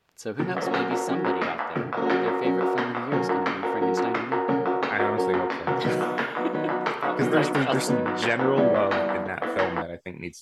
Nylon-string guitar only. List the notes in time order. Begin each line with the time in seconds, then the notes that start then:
0.39 muted nylon-string guitar stroke
0.61 F#3 C#4 F#4 A#4
0.66 F#3 C#4 F#4 A#4
0.70 F#3 C#4 F#4 A#4
0.74 F#3 C#4 F#4 A#4
0.91 C#4 F#4 A#4
1.07 F#3 C#4 F#4 A#4
1.24 C#4 F#4 A#4
1.41 muted nylon-string guitar stroke
1.76 muted nylon-string guitar stroke
1.96 F#3 C#4 F#4 A#4
2.01 F#3 C#4 F#4 A#4
2.05 F#3 C#4 F#4 A#4
2.10 F#3 C#4 F#4 A#4
2.27 C#4 F#4 A#4
2.44 F#3 C#4 F#4 A#4
2.61 C#4 F#4 A#4
2.78 muted nylon-string guitar stroke
3.12 F#3 C#4 F#4 A#4
3.29 C#4 F#4 A#4
3.46 muted nylon-string guitar stroke
3.63 C#4 F#4 A#4
3.80 F#3 C#4 F#4 A#4
3.97 C#4 F#4 A#4
4.15 muted nylon-string guitar stroke
4.31 C#4 F#4 A#4
4.48 F#3 C#4 F#4 A#4
4.66 C#4 F#4 A#4
4.82 muted nylon-string guitar stroke
4.98 C#4 F#4 A#4
5.16 F#3 C#4 F#4 A#4
5.33 C#4 F#4 A#4
5.50 muted nylon-string guitar stroke
5.67 C#4 F#4 A#4
5.84 B2 D#3 F#3 B3 D#4 B4
6.02 F#3 B3 D#4 B4
6.19 muted nylon-string guitar stroke
6.36 F#3 B3 D#4 B4
6.53 B2 D#3 F#3 B3 D#4 B4
6.70 F#3 B3 D#4 B4
6.87 muted nylon-string guitar stroke
7.03 F#3 B3 D#4 B4
7.21 B2 D#3 F#3 B3 D#4 B4
7.37 F#3 B3 D#4 B4
7.54 muted nylon-string guitar stroke
7.71 F#3 B3 D#4 B4
7.88 B2 D#3 F#3 B3 D#4 B4
8.05 F#3 B3 D#4 B4
8.22 muted nylon-string guitar stroke
8.39 F#3 B3 D#4 B4
8.56 E3 G3 B3 E4 B4
8.74 B3 E4 B4
8.90 G3 B3 E4 B4
9.25 muted nylon-string guitar stroke
9.42 B3 E4 B4
9.77 B3 E4 B4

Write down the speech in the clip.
So who knows? Maybe somebody out there, their favorite film of the year is going to be Frankenstein and Me. I honestly hope so. Probably Because there's, there's, there's some general love in that film that I think needs